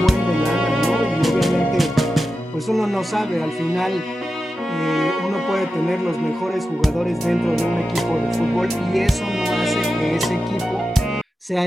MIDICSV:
0, 0, Header, 1, 7, 480
1, 0, Start_track
1, 0, Tempo, 750939
1, 54, Time_signature, 6, 3, 24, 8
1, 7168, End_track
2, 0, Start_track
2, 0, Title_t, "String section"
2, 0, Program_c, 0, 48
2, 0, Note_on_c, 0, 70, 71
2, 0, Note_on_c, 0, 73, 65
2, 0, Note_on_c, 0, 85, 81
2, 54, Note_on_c, 0, 77, 64
2, 1468, Note_off_c, 0, 70, 0
2, 1469, Note_off_c, 0, 73, 0
2, 1470, Note_off_c, 0, 85, 0
2, 1479, Note_off_c, 0, 77, 0
2, 1493, Note_on_c, 0, 75, 47
2, 1494, Note_on_c, 0, 66, 53
2, 1494, Note_on_c, 0, 83, 59
2, 2919, Note_off_c, 0, 75, 0
2, 2920, Note_off_c, 0, 66, 0
2, 2920, Note_off_c, 0, 83, 0
2, 2931, Note_on_c, 0, 58, 58
2, 2932, Note_on_c, 0, 73, 52
2, 2933, Note_on_c, 0, 82, 61
2, 2934, Note_on_c, 0, 66, 52
2, 2935, Note_on_c, 0, 70, 50
2, 4358, Note_off_c, 0, 58, 0
2, 4359, Note_off_c, 0, 73, 0
2, 4359, Note_off_c, 0, 82, 0
2, 4360, Note_off_c, 0, 66, 0
2, 4370, Note_on_c, 0, 65, 54
2, 4372, Note_on_c, 0, 73, 57
2, 4372, Note_on_c, 0, 82, 60
2, 5797, Note_off_c, 0, 65, 0
2, 5798, Note_off_c, 0, 73, 0
2, 5798, Note_off_c, 0, 82, 0
2, 5809, Note_on_c, 0, 82, 70
2, 5811, Note_on_c, 0, 75, 53
2, 5813, Note_on_c, 0, 66, 65
2, 7168, Note_off_c, 0, 66, 0
2, 7168, Note_off_c, 0, 70, 0
2, 7168, Note_off_c, 0, 75, 0
2, 7168, Note_off_c, 0, 82, 0
2, 7168, End_track
3, 0, Start_track
3, 0, Title_t, "Steel-string acoustic guitar"
3, 0, Program_c, 1, 25
3, 48, Note_on_c, 1, 46, 71
3, 52, Note_on_c, 1, 53, 73
3, 53, Note_on_c, 1, 58, 78
3, 56, Note_on_c, 1, 61, 85
3, 59, Note_on_c, 1, 65, 77
3, 61, Note_on_c, 1, 70, 83
3, 519, Note_off_c, 1, 58, 0
3, 527, Note_on_c, 1, 58, 54
3, 528, Note_off_c, 1, 61, 0
3, 531, Note_off_c, 1, 46, 0
3, 533, Note_off_c, 1, 53, 0
3, 533, Note_off_c, 1, 65, 0
3, 535, Note_on_c, 1, 61, 60
3, 538, Note_off_c, 1, 70, 0
3, 540, Note_on_c, 1, 65, 55
3, 546, Note_on_c, 1, 70, 66
3, 760, Note_off_c, 1, 70, 0
3, 764, Note_off_c, 1, 65, 0
3, 766, Note_off_c, 1, 61, 0
3, 768, Note_off_c, 1, 58, 0
3, 768, Note_on_c, 1, 70, 68
3, 772, Note_on_c, 1, 65, 69
3, 773, Note_on_c, 1, 61, 64
3, 776, Note_on_c, 1, 58, 61
3, 779, Note_on_c, 1, 53, 59
3, 782, Note_on_c, 1, 46, 50
3, 1241, Note_off_c, 1, 70, 0
3, 1248, Note_off_c, 1, 65, 0
3, 1248, Note_on_c, 1, 70, 57
3, 1254, Note_off_c, 1, 61, 0
3, 1255, Note_off_c, 1, 58, 0
3, 1255, Note_on_c, 1, 65, 51
3, 1257, Note_off_c, 1, 53, 0
3, 1258, Note_off_c, 1, 46, 0
3, 1262, Note_on_c, 1, 61, 49
3, 1267, Note_on_c, 1, 58, 51
3, 1491, Note_off_c, 1, 70, 0
3, 1495, Note_off_c, 1, 65, 0
3, 1498, Note_off_c, 1, 61, 0
3, 1501, Note_off_c, 1, 58, 0
3, 7168, End_track
4, 0, Start_track
4, 0, Title_t, "Cello"
4, 0, Program_c, 2, 42
4, 67, Note_on_c, 2, 61, 92
4, 995, Note_off_c, 2, 61, 0
4, 1742, Note_on_c, 2, 59, 59
4, 1978, Note_on_c, 2, 58, 64
4, 1988, Note_off_c, 2, 59, 0
4, 2215, Note_off_c, 2, 58, 0
4, 2219, Note_on_c, 2, 59, 70
4, 2693, Note_on_c, 2, 63, 70
4, 2702, Note_off_c, 2, 59, 0
4, 2927, Note_off_c, 2, 63, 0
4, 2931, Note_on_c, 2, 61, 86
4, 3387, Note_off_c, 2, 61, 0
4, 3414, Note_on_c, 2, 61, 67
4, 3657, Note_on_c, 2, 58, 62
4, 3666, Note_off_c, 2, 61, 0
4, 4195, Note_off_c, 2, 58, 0
4, 4622, Note_on_c, 2, 58, 67
4, 4863, Note_on_c, 2, 56, 62
4, 4872, Note_off_c, 2, 58, 0
4, 5092, Note_off_c, 2, 56, 0
4, 5096, Note_on_c, 2, 58, 75
4, 5789, Note_off_c, 2, 58, 0
4, 5814, Note_on_c, 2, 63, 99
4, 6747, Note_off_c, 2, 63, 0
4, 7014, Note_on_c, 2, 56, 86
4, 7168, Note_off_c, 2, 56, 0
4, 7168, End_track
5, 0, Start_track
5, 0, Title_t, "Grand piano"
5, 0, Program_c, 3, 0
5, 0, Control_c, 3, 64, 127
5, 0, Note_on_c, 3, 54, 51
5, 58, Note_on_c, 3, 58, 63
5, 62, Control_c, 3, 64, 0
5, 66, Note_off_c, 3, 54, 0
5, 187, Control_c, 3, 64, 127
5, 290, Note_off_c, 3, 58, 0
5, 300, Note_on_c, 3, 58, 53
5, 529, Note_off_c, 3, 58, 0
5, 539, Note_on_c, 3, 58, 51
5, 768, Note_off_c, 3, 58, 0
5, 778, Note_on_c, 3, 58, 53
5, 1011, Note_off_c, 3, 58, 0
5, 1020, Note_on_c, 3, 77, 60
5, 1021, Note_on_c, 3, 58, 54
5, 1241, Note_off_c, 3, 77, 0
5, 1248, Note_off_c, 3, 58, 0
5, 1257, Note_on_c, 3, 58, 52
5, 1258, Note_on_c, 3, 75, 65
5, 1480, Note_off_c, 3, 75, 0
5, 1489, Note_off_c, 3, 58, 0
5, 1498, Note_on_c, 3, 47, 41
5, 1503, Control_c, 3, 64, 0
5, 1595, Control_c, 3, 64, 127
5, 1732, Note_on_c, 3, 66, 36
5, 1969, Note_on_c, 3, 63, 38
5, 2201, Note_off_c, 3, 66, 0
5, 2210, Note_on_c, 3, 66, 39
5, 2450, Note_on_c, 3, 59, 41
5, 2680, Note_off_c, 3, 66, 0
5, 2690, Note_on_c, 3, 66, 43
5, 2906, Note_off_c, 3, 63, 0
5, 2910, Note_off_c, 3, 47, 0
5, 2918, Note_off_c, 3, 59, 0
5, 2925, Note_off_c, 3, 66, 0
5, 2926, Note_on_c, 3, 58, 47
5, 2944, Control_c, 3, 64, 0
5, 3065, Control_c, 3, 64, 127
5, 3171, Note_on_c, 3, 66, 40
5, 3404, Note_off_c, 3, 58, 0
5, 3414, Note_on_c, 3, 58, 41
5, 3647, Note_off_c, 3, 66, 0
5, 3656, Note_on_c, 3, 66, 43
5, 3883, Note_off_c, 3, 58, 0
5, 3893, Note_on_c, 3, 58, 42
5, 4129, Note_off_c, 3, 66, 0
5, 4139, Note_on_c, 3, 66, 46
5, 4359, Note_off_c, 3, 58, 0
5, 4370, Note_off_c, 3, 66, 0
5, 4376, Note_on_c, 3, 58, 47
5, 4383, Control_c, 3, 64, 0
5, 4486, Control_c, 3, 64, 127
5, 4617, Note_on_c, 3, 65, 46
5, 4843, Note_off_c, 3, 58, 0
5, 4853, Note_on_c, 3, 58, 45
5, 5089, Note_off_c, 3, 65, 0
5, 5099, Note_on_c, 3, 65, 49
5, 5327, Note_off_c, 3, 58, 0
5, 5336, Note_on_c, 3, 58, 44
5, 5565, Note_off_c, 3, 65, 0
5, 5575, Note_on_c, 3, 65, 50
5, 5800, Note_off_c, 3, 58, 0
5, 5807, Note_off_c, 3, 65, 0
5, 5819, Note_on_c, 3, 58, 52
5, 5822, Control_c, 3, 64, 0
5, 5916, Control_c, 3, 64, 127
5, 6052, Note_off_c, 3, 58, 0
5, 6062, Note_on_c, 3, 58, 44
5, 6286, Note_off_c, 3, 58, 0
5, 6295, Note_on_c, 3, 58, 46
5, 6527, Note_off_c, 3, 58, 0
5, 6536, Note_on_c, 3, 58, 49
5, 6772, Note_off_c, 3, 58, 0
5, 6782, Note_on_c, 3, 58, 50
5, 6783, Note_on_c, 3, 78, 63
5, 6889, Note_off_c, 3, 78, 0
5, 6896, Note_on_c, 3, 77, 58
5, 7006, Note_off_c, 3, 77, 0
5, 7009, Note_off_c, 3, 58, 0
5, 7019, Note_on_c, 3, 58, 45
5, 7022, Note_on_c, 3, 75, 61
5, 7168, Note_off_c, 3, 58, 0
5, 7168, Note_off_c, 3, 75, 0
5, 7168, End_track
6, 0, Start_track
6, 0, Title_t, "Tuba"
6, 0, Program_c, 4, 58
6, 54, Note_on_c, 4, 34, 97
6, 748, Note_off_c, 4, 34, 0
6, 774, Note_on_c, 4, 37, 84
6, 1228, Note_off_c, 4, 37, 0
6, 1253, Note_on_c, 4, 34, 72
6, 1479, Note_off_c, 4, 34, 0
6, 4372, Note_on_c, 4, 34, 85
6, 5569, Note_on_c, 4, 32, 72
6, 5579, Note_off_c, 4, 34, 0
6, 5797, Note_off_c, 4, 32, 0
6, 5809, Note_on_c, 4, 34, 87
6, 6984, Note_off_c, 4, 34, 0
6, 7009, Note_on_c, 4, 37, 75
6, 7168, Note_off_c, 4, 37, 0
6, 7168, End_track
7, 0, Start_track
7, 0, Title_t, "Drums"
7, 55, Note_on_c, 9, 36, 104
7, 56, Note_on_c, 9, 42, 74
7, 119, Note_off_c, 9, 36, 0
7, 120, Note_off_c, 9, 42, 0
7, 291, Note_on_c, 9, 42, 49
7, 355, Note_off_c, 9, 42, 0
7, 532, Note_on_c, 9, 42, 65
7, 596, Note_off_c, 9, 42, 0
7, 784, Note_on_c, 9, 38, 54
7, 847, Note_off_c, 9, 38, 0
7, 902, Note_on_c, 9, 38, 50
7, 966, Note_off_c, 9, 38, 0
7, 1144, Note_on_c, 9, 38, 68
7, 1208, Note_off_c, 9, 38, 0
7, 1262, Note_on_c, 9, 38, 92
7, 1326, Note_off_c, 9, 38, 0
7, 1383, Note_on_c, 9, 38, 88
7, 1446, Note_off_c, 9, 38, 0
7, 4372, Note_on_c, 9, 36, 87
7, 4373, Note_on_c, 9, 42, 66
7, 4436, Note_off_c, 9, 36, 0
7, 4437, Note_off_c, 9, 42, 0
7, 4608, Note_on_c, 9, 42, 43
7, 4672, Note_off_c, 9, 42, 0
7, 4846, Note_on_c, 9, 42, 58
7, 4910, Note_off_c, 9, 42, 0
7, 5084, Note_on_c, 9, 42, 75
7, 5099, Note_on_c, 9, 37, 84
7, 5148, Note_off_c, 9, 42, 0
7, 5162, Note_off_c, 9, 37, 0
7, 5328, Note_on_c, 9, 42, 34
7, 5392, Note_off_c, 9, 42, 0
7, 5563, Note_on_c, 9, 42, 63
7, 5627, Note_off_c, 9, 42, 0
7, 5808, Note_on_c, 9, 42, 67
7, 5810, Note_on_c, 9, 36, 93
7, 5872, Note_off_c, 9, 42, 0
7, 5874, Note_off_c, 9, 36, 0
7, 6044, Note_on_c, 9, 42, 43
7, 6108, Note_off_c, 9, 42, 0
7, 6287, Note_on_c, 9, 42, 56
7, 6351, Note_off_c, 9, 42, 0
7, 6525, Note_on_c, 9, 42, 78
7, 6540, Note_on_c, 9, 37, 85
7, 6589, Note_off_c, 9, 42, 0
7, 6604, Note_off_c, 9, 37, 0
7, 6771, Note_on_c, 9, 42, 37
7, 6835, Note_off_c, 9, 42, 0
7, 7004, Note_on_c, 9, 42, 66
7, 7010, Note_on_c, 9, 36, 78
7, 7068, Note_off_c, 9, 42, 0
7, 7074, Note_off_c, 9, 36, 0
7, 7168, End_track
0, 0, End_of_file